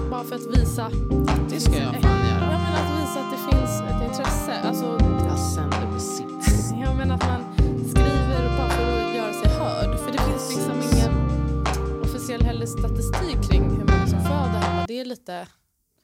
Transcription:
Already playing: fm electric piano D#3 A#3 C4 D4 G4, ambient pad A#4 D6
0.18 closed hi-hat
0.37 closed hi-hat
0.55 fretless electric bass D#2, kick, closed hi-hat
0.92 fretless electric bass G1, closed hi-hat
1.10 fretless electric bass C2, fm electric piano D#3 A#3 C4 D4 G4, closed hi-hat
1.29 fretless electric bass C2, clap, closed hi-hat
1.48 closed hi-hat
1.66 fm electric piano D#3 A#3 C4 D4 G4, kick, closed hi-hat
1.86 closed hi-hat
2.02 fretless electric bass F2, fm electric piano D#3 F3 G#3 C4 G4, ambient pad G#3 G5 D#6, tenor saxophone G4, kick, closed hi-hat
2.22 fretless electric bass F2, closed hi-hat
2.39 tenor saxophone F4, closed hi-hat
2.59 closed hi-hat
2.77 clap, closed hi-hat
2.96 closed hi-hat
3.15 closed hi-hat
3.33 closed hi-hat
3.51 tenor saxophone D#4, kick, closed hi-hat
3.88 fretless electric bass F1, closed hi-hat
4.07 tenor saxophone C4, muted fretless electric bass stroke, closed hi-hat
4.25 fretless electric bass F1, tenor saxophone D4, clap, closed hi-hat
4.44 closed hi-hat
4.62 fm electric piano F3 G#3 C4 D#4 G4, tenor saxophone C4, closed hi-hat
4.81 closed hi-hat
4.98 fretless electric bass F2, fm electric piano F3 G#3 C4 D#4 G4, kick, closed hi-hat
5.18 fretless electric bass F2, closed hi-hat
5.36 closed hi-hat
5.56 closed hi-hat
5.73 clap, closed hi-hat
5.92 closed hi-hat
6.10 closed hi-hat
6.29 closed hi-hat
6.47 fretless electric bass G#2, kick, closed hi-hat
6.85 fretless electric bass C2, closed hi-hat
7.04 fretless electric bass F2, closed hi-hat
7.22 fretless electric bass F2, clap, closed hi-hat
7.41 closed hi-hat
7.58 fm electric piano D#3 A#3 C4 D4 G4, ambient pad A#4 D6, kick, closed hi-hat
7.78 closed hi-hat
7.94 fretless electric bass C2, fm electric piano D#3 A#3 C4 G4 D5, tenor saxophone G4, kick, closed hi-hat
8.14 fretless electric bass C2, closed hi-hat
8.33 tenor saxophone F4, closed hi-hat
8.52 closed hi-hat
8.71 clap, closed hi-hat
8.89 closed hi-hat
9.07 closed hi-hat
9.24 closed hi-hat
9.44 tenor saxophone D#4, kick, closed hi-hat
9.81 fretless electric bass G1, closed hi-hat
9.99 tenor saxophone D4, muted fretless electric bass stroke, closed hi-hat
10.18 fretless electric bass G1, tenor saxophone C4, clap, closed hi-hat
10.36 closed hi-hat
10.54 fm electric piano D#3 A#3 C4 D4 G4, tenor saxophone D4, closed hi-hat
10.73 closed hi-hat
10.90 fretless electric bass C2, fm electric piano D#3 A#3 C4 D4 G4, kick, closed hi-hat
11.10 fretless electric bass C2, closed hi-hat
11.29 closed hi-hat
11.47 closed hi-hat
11.66 clap, closed hi-hat
11.85 closed hi-hat
12.04 kick, closed hi-hat
12.22 closed hi-hat
12.40 kick, closed hi-hat
12.77 fretless electric bass G1, closed hi-hat
12.95 closed hi-hat
13.14 clap, closed hi-hat
13.33 fretless electric bass G1, closed hi-hat
13.51 fretless electric bass G1, fm electric piano D#3 A#3 C4 D4 G4, kick, closed hi-hat
13.69 closed hi-hat
13.87 fretless electric bass F2, fm electric piano D#3 F3 G#3 C4 G4, ambient pad G#3 G5 D#6, tenor saxophone G4, kick, closed hi-hat, crash
14.07 fretless electric bass F2, closed hi-hat
14.25 tenor saxophone F4, closed hi-hat
14.44 closed hi-hat
14.63 clap, closed hi-hat
14.81 closed hi-hat

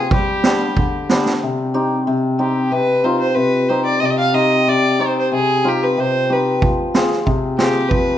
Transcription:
Already playing: hammered dulcimer C3, fiddle G#4
0.11 hammered dulcimer G3, fiddle G4, kick
0.44 hammered dulcimer B3 D4 G4, snare
0.77 hammered dulcimer D3, kick
1.09 hammered dulcimer B3 D4 G4, snare
1.26 snare
1.43 hammered dulcimer C3
1.74 hammered dulcimer C4 D#4 G4
2.07 hammered dulcimer C3
2.39 hammered dulcimer C4 D#4 G4, fiddle G4
2.72 hammered dulcimer C3, fiddle B4
3.04 hammered dulcimer C4 D#4 F4, fiddle C5
3.20 fiddle C5
3.35 hammered dulcimer C3, fiddle B4
3.69 hammered dulcimer C4 D#4 G4, fiddle C5
3.85 fiddle D5
4.00 hammered dulcimer C3, fiddle D#5
4.05 fiddle D5
4.10 fiddle D#5
4.19 fiddle F5
4.34 hammered dulcimer C4 D#4 G4, fiddle D#5
4.68 hammered dulcimer C3, fiddle D5
4.99 hammered dulcimer C4 D#4 G4, fiddle C5
5.18 fiddle C5
5.32 hammered dulcimer C3, fiddle G#4
5.65 hammered dulcimer C4 D#4 F4
5.69 fiddle G4
5.83 fiddle B4
5.97 hammered dulcimer C3, fiddle C5
6.30 hammered dulcimer C4 D#4 G4, fiddle B4
6.62 hammered dulcimer F3, kick
6.94 hammered dulcimer C4 F4 G#4, snare
7.12 snare
7.26 hammered dulcimer C3, kick
7.58 hammered dulcimer C4 F4 G#4, fiddle G4, snare
7.89 hammered dulcimer F3, fiddle B4, kick

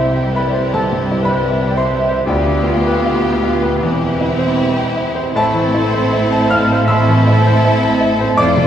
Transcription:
Already playing: grand piano C2 G2 E4 C5 E5 G5 C6 E6, double bass section C2, cello section C3, french horn section G3 E4, viola section G3, violin section E4 G4, clarinet C5, flute section E5
0.16 grand piano G5
0.33 clarinet B4, flute section D5, grand piano E5 B5
0.37 grand piano B4
0.53 grand piano C5
0.72 grand piano C2 A4 A5, clarinet A4, flute section C5
0.92 grand piano G2
1.11 grand piano E4
1.22 clarinet B4, flute section D5, grand piano B5
1.27 grand piano B4 C5
1.50 grand piano E5
1.70 grand piano G5
1.75 clarinet C5, grand piano C5 C6, flute section E5
1.86 grand piano E5
2.08 grand piano C5
2.24 cello section D2, double bass section D2, grand piano D2 G5, french horn section B3 F4, viola section B3, violin section F4 G4, clarinet G4, flute section B4
2.29 grand piano G4 D5
2.47 grand piano D3
2.67 grand piano F4
2.87 grand piano B4
3.06 grand piano F5
3.24 grand piano G5
3.43 grand piano F5
3.62 grand piano B4
3.80 double bass section E1, cello section E2, grand piano E2, french horn section C4 E4, viola section C4, violin section E4 G4
4.01 grand piano E3
4.21 grand piano E4
4.39 grand piano C5
4.59 grand piano E5
4.77 grand piano G5
4.96 grand piano E5
5.15 grand piano C5
5.33 double bass section A1, cello section A2, grand piano A2 E5 A5, french horn section C4 E4, viola section C4, violin section E4 A4, clarinet A4, flute section C5
5.37 grand piano A4
5.54 grand piano E3
5.74 grand piano E4
5.94 grand piano C5
6.13 grand piano E5
6.32 grand piano A5
6.49 grand piano E5 F5 F6, clarinet F5, flute section A5
6.72 grand piano C5
6.85 grand piano A2 E5 C6 E6, french horn section C4 E4, viola section C4, violin section E4 A4, clarinet E5, flute section A5
7.08 grand piano E3
7.27 grand piano E4
7.46 grand piano C5
7.65 grand piano E5
7.83 grand piano A5
8.01 grand piano E5
8.21 grand piano C5
8.37 double bass section F1, cello section F2, grand piano F2 D5 D6, french horn section A3 C4, viola section C4, violin section F4 A4, clarinet D5, flute section F5
8.57 grand piano C3

